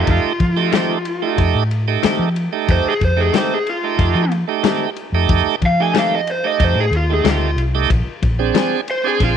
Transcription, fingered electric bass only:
0.07 F2
0.24 muted fingered electric bass stroke
0.40 F3
1.38 F2
1.55 A2
2.03 muted fingered electric bass stroke
2.19 F3
2.69 F2
2.85 muted fingered electric bass stroke
3.01 F2
3.99 F2
4.15 F3
5.12 F2
5.29 F2
5.46 muted fingered electric bass stroke
5.62 F3
6.60 F2
6.75 A2
6.91 D#2
7.25 D2
7.56 C2
7.90 A#1
8.22 A#1
9.21 A#1

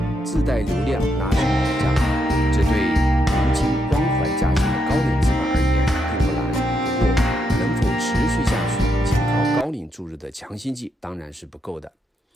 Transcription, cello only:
Already playing: F3
1.36 C4
2.00 A#3
2.63 A#3
3.30 G3
3.94 G3
4.61 A#3
5.25 C4
6.53 C4
7.19 A#3
7.83 A#3
8.49 G3
9.13 D4

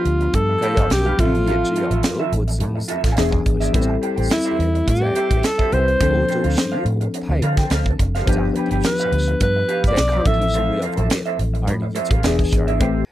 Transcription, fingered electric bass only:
0.05 D2
0.34 G2
0.77 G1
0.90 B1
1.19 A1
1.90 A1
2.32 A1
2.60 A2
3.04 A1
3.18 E1
3.46 G#1
3.74 A1
4.18 A1
4.59 E2
4.88 A2
5.31 A1
5.73 C2
6.00 D2
6.45 D2
6.85 A2
7.29 D2
7.42 D3
7.70 D2
7.99 F#1
8.27 G1
8.71 G1
9.12 D2
9.41 G2
9.84 G1
9.97 B1
10.26 A1
10.98 A1
11.39 A1
11.67 A2
12.11 A1
12.24 E1
12.53 G#1
12.81 A1

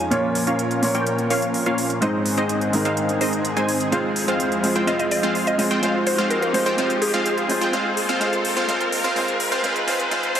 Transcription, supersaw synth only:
0.11 A#3 C#4 F4 C#5 F5
0.47 A#3 C#4 F4 C#5 F5
0.95 A#3 C#4 F4 C#5 G5
1.30 A#3 C#4 F4 C#5 F5
1.66 A#3 C#4 F4 C#5 F5
2.02 G#3 C4 D#4 C5 D#5
2.38 G#3 C4 D#4 C5 D#5
2.85 G#3 C4 D#4 C5 F5
3.21 G#3 C4 D#4 C5 D#5
3.57 G#3 C4 D#4 C5 G#5
3.92 G#3 C4 F4 C5 F5
4.28 G#3 C4 F4 C5 F5
4.76 G#3 C4 F4 C5 G5
4.87 G#3 C4 F4 C5 F5
5.23 G#3 C4 F4 C5 F5
5.71 G#3 C4 F4 C5 G5
5.83 G#3 C4 F4 C5 F5
6.18 G#3 C4 F4 C5 F5
6.66 G#3 C4 F4 C5 G5
6.78 G#3 C4 F4 C5 F5
7.14 G#3 C4 F4 C5 F5
7.61 G#3 C4 F4 C5 G5
7.73 G#3 C4 F4 C5 F5
8.09 G#3 C4 F4 C5 F5
8.21 G#3 C4 F4 C5 F5
8.57 G#3 C4 F4 C5 F5
8.69 G#3 C4 F4 C5 F5
9.04 G#3 C4 F4 C5 F5
9.16 G#3 C4 F4 C5 F5
9.52 G#3 C4 F4 C5 F5
9.64 G#3 C4 F4 C5 F5
9.88 G#3 C4 F4 C5 F5
10.11 G#3 C4 F4 C5 F5
10.35 G#3 C4 F4 C5 F5

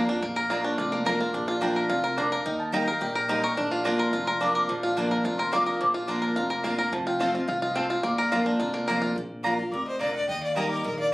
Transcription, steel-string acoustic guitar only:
Already playing: F2
0.09 D4 F4
0.23 A#2
0.50 F3 A#3 D4 F4
0.79 F2
1.06 F3 A#3 D4 F4
1.20 D4 F4
1.35 A#2
1.61 F3 A#3 D4 F4
1.90 C3
2.18 D3
2.46 D#3
2.72 G3 A#3 D#4 G4
2.87 D#4 G4
3.01 A#2
3.29 G3 A#3 D#4 G4
3.44 D#4 G4
3.58 A#2
3.85 F3 A#3 D4 F4
4.14 F2
4.40 F3 A#3 D4 F4
4.69 A#2
4.97 F3 A#3 D4 F4
5.25 F2
5.52 F3 A#3 D4 F4
5.81 A#2
6.08 F3 A#3 D4 F4
6.37 F2
6.64 F3 A#3 D4 F4
6.79 D4 F4
6.93 F2
7.20 F3 A3 C4 F4
7.34 C4 F4
7.48 G2
7.75 A2
8.04 A#2
8.32 F3 A#3 D4 F4
8.60 F2
8.89 F3 A#3 D4 F4
9.18 A#2
9.45 F3 A#3 D4 F4
9.59 D4 F4
9.74 C3
10.01 D3
10.29 D#3
10.56 G3 A#3 D#4 G4
10.84 D#3

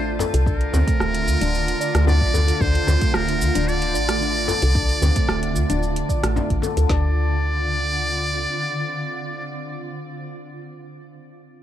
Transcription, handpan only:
Already playing: D4
0.20 A4
0.34 A4
0.47 D4
0.73 C4
0.88 A3
1.00 A3
1.41 D4
1.81 D5
1.95 A3
2.07 D4
2.34 A4
2.48 A4
2.61 D4
2.87 C4
3.02 A3
3.15 A3
3.55 D4
3.94 D5
4.09 A3
4.21 D4
4.48 A4
4.62 A4
4.75 D4
5.02 C4
5.16 A3
5.29 A3
5.70 D4
6.09 D5
6.24 A3
6.36 D4
6.63 A4
6.77 A4
6.90 D4

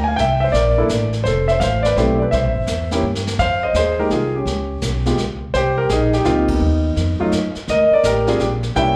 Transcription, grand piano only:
Already playing: D3 A#3 F4 G4
0.04 G#5
0.08 F5
0.16 E5 G5
0.40 C5 E5
0.52 A#4 D5
0.78 A#3 D4 E4 A4
1.24 A4 C5
1.48 C5 E5
1.60 C5 F5
1.83 B4 D5
1.97 A3 C4 E4 G4 A4 C5
2.19 B4 D5
2.31 C5 E5
2.91 A#3 C#4 E4 G4
3.39 C5 F5
3.63 C5 D#5
3.76 G#4 C5
3.99 G#3 A#3 D#4 G4 A#4
4.12 F4 G#4
4.35 C#4 G4
5.06 G#3 B3 F4 G4
5.54 G4 C5
5.78 G4 A#4
5.90 D#4 G#4
6.14 D#4 G4
6.25 A#3 C4 D#4 F4 G4
6.49 B3 D#4
7.20 F#3 A3 D#4 F4
7.70 A#4 D#5
7.93 A#4 D5
8.05 G4 A#4
8.27 G3 C4 D4 F4 G#4
8.40 D4 G4
8.76 G3 A#3 C#4 E4 E5 G5

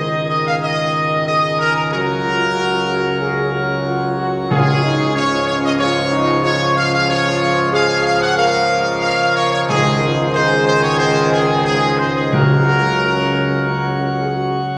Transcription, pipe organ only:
Already playing: D#3 G#3 D#4 G#4
1.92 C#3 F#3 A#4 C#5
4.50 C#3 G#3 F4 C#5
9.69 D#3 G#3 D#4 C5
12.32 C#3 F#3 F#4 C#5

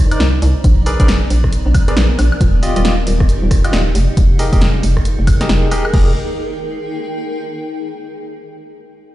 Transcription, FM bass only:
0.20 C2
0.42 C2
0.64 A#1
1.00 A#1
1.30 A#1
1.66 A#1
1.97 A#1
2.19 A#1
2.41 D#1
2.76 D#1
3.07 D#1
3.42 D#1
3.73 D#1
3.95 F1
4.17 F1
4.53 F1
4.83 F1
5.19 F1
5.50 F1
5.71 D#1
5.94 F1

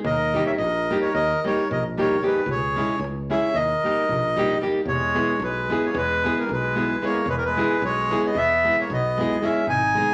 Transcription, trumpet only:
0.05 A#4
0.46 C#5
0.61 A#4
1.01 A#4
1.11 A#4
1.42 A#4
1.69 A#4
1.99 A#4
2.23 G#4
2.50 G#4
3.31 C#5
3.58 A#4
4.88 G#3
5.43 G#3
5.86 A#3
5.96 G#3
6.39 G3
6.51 G#3
7.05 A#3
7.28 G#3
7.38 G3
7.47 G#3
7.85 G#3
8.25 B3
8.37 B3
8.79 A#3
8.91 B3
9.44 C#4
9.67 D#4

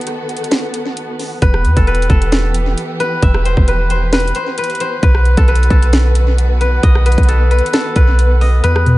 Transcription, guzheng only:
1.42 B4
1.77 A4
1.87 B4
2.10 A4
3.00 B4
3.23 E5
3.45 C5
3.68 B4
3.90 C5
4.13 B4
4.36 C5
4.58 B4
4.80 C5
5.03 B4
5.38 A4
5.48 B4
5.71 A4
6.61 B4
6.83 D#5
7.06 B4
7.28 A4
7.51 B4
7.73 A4
7.96 B4
8.41 D#5
8.64 B4

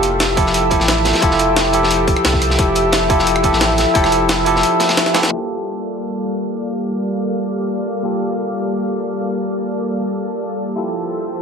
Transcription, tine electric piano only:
Already playing: E4 F4 G4 A4
0.36 F3 E4 G4 A4
0.70 F3 E4 G4 A4
1.21 E4 F4 G4 A4
1.72 F3 E4 G4 A4
2.58 F3 E4 G4 A4
3.09 E4 F4 G4 A4
3.43 F3 E4 G4 A4
3.94 F3 E4 G4 A4
4.45 F3 E4 G4 A4
5.14 E4 F4 G4 A4
5.30 A#3 F4 G4 A4
8.03 A#3 F4 G4 A4
10.76 E4 F4 G4 A4

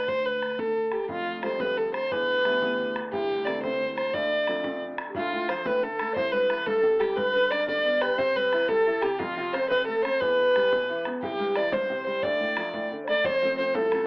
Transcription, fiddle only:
0.08 C5
0.26 B4
0.59 A4
0.93 G4
1.10 F4
1.45 C5
1.61 B4
1.78 A4
1.94 C5
2.11 B4
3.12 G4
3.45 D5
3.63 C5
3.97 C5
4.14 D5
5.16 F4
5.49 C5
5.67 B4
5.83 A4
6.16 C5
6.32 B4
6.66 A4
7.00 G4
7.16 B4
7.50 D5
7.68 D5
8.01 B4
8.18 C5
8.36 B4
8.68 A4
9.02 G4
9.19 F4
9.53 C5
9.69 B4
9.86 A4
10.02 C5
10.20 B4
11.21 G4
11.57 D5
11.73 C5
12.06 C5
12.23 D5
13.09 D5
13.25 C5
13.58 C5
13.75 A4

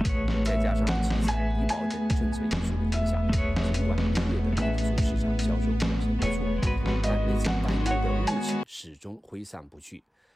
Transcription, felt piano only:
0.46 E5
0.88 F#5
1.28 G#5
1.70 G#5
2.94 E5
7.04 D#5
7.46 F#5
7.86 F#5
8.27 G#5

